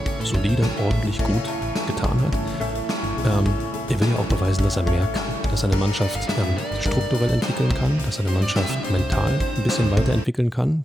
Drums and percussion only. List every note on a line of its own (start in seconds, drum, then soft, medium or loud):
0.06 kick medium
0.06 closed hi-hat medium
0.21 closed hi-hat medium
0.34 kick medium
0.34 closed hi-hat medium
0.49 closed hi-hat soft
0.62 snare loud
0.62 tambourine medium
0.77 closed hi-hat soft
0.91 kick loud
0.91 open hi-hat medium
1.05 closed hi-hat soft
1.19 kick loud
1.19 crash medium
1.33 closed hi-hat medium
1.48 closed hi-hat medium
1.62 closed hi-hat medium
1.76 snare loud
1.76 tambourine medium
1.90 closed hi-hat medium
2.04 kick loud
2.04 closed hi-hat medium
2.18 closed hi-hat soft
2.33 kick medium
2.33 closed hi-hat medium
2.47 closed hi-hat medium
2.61 closed hi-hat medium
2.75 closed hi-hat soft
2.89 snare loud
2.89 tambourine medium
3.04 closed hi-hat soft
3.18 open hi-hat medium
3.32 closed hi-hat soft
3.46 kick loud
3.46 closed hi-hat medium
3.60 closed hi-hat medium
3.74 closed hi-hat medium
3.88 closed hi-hat medium
4.02 snare loud
4.02 tambourine medium
4.16 closed hi-hat medium
4.30 kick loud
4.30 closed hi-hat medium
4.44 closed hi-hat soft
4.58 kick medium
4.58 closed hi-hat medium
4.73 closed hi-hat medium
4.87 kick medium
4.87 closed hi-hat medium
5.02 closed hi-hat medium
5.16 snare loud
5.16 tambourine medium
5.30 closed hi-hat soft
5.44 kick loud
5.44 open hi-hat medium
5.59 closed hi-hat soft
5.72 kick loud
5.72 crash loud
5.87 closed hi-hat medium
6.01 closed hi-hat medium
6.15 closed hi-hat medium
6.29 snare loud
6.29 tambourine medium
6.43 closed hi-hat medium
6.58 closed hi-hat medium
6.72 closed hi-hat soft
6.86 kick medium
6.86 closed hi-hat medium
7.01 closed hi-hat medium
7.14 closed hi-hat medium
7.28 closed hi-hat soft
7.42 snare loud
7.42 tambourine medium
7.57 closed hi-hat soft
7.71 kick loud
7.71 crash medium
7.85 closed hi-hat soft
7.99 closed hi-hat medium
8.14 closed hi-hat medium
8.27 closed hi-hat medium
8.42 closed hi-hat medium
8.56 snare loud
8.56 tambourine medium
8.70 closed hi-hat medium
8.84 closed hi-hat medium
8.98 closed hi-hat soft
9.12 kick loud
9.12 closed hi-hat medium
9.27 closed hi-hat medium
9.40 kick medium
9.40 closed hi-hat medium
9.55 closed hi-hat medium
9.69 snare loud
9.69 tambourine medium
9.84 closed hi-hat soft
9.97 kick loud
9.97 crash medium
10.12 closed hi-hat soft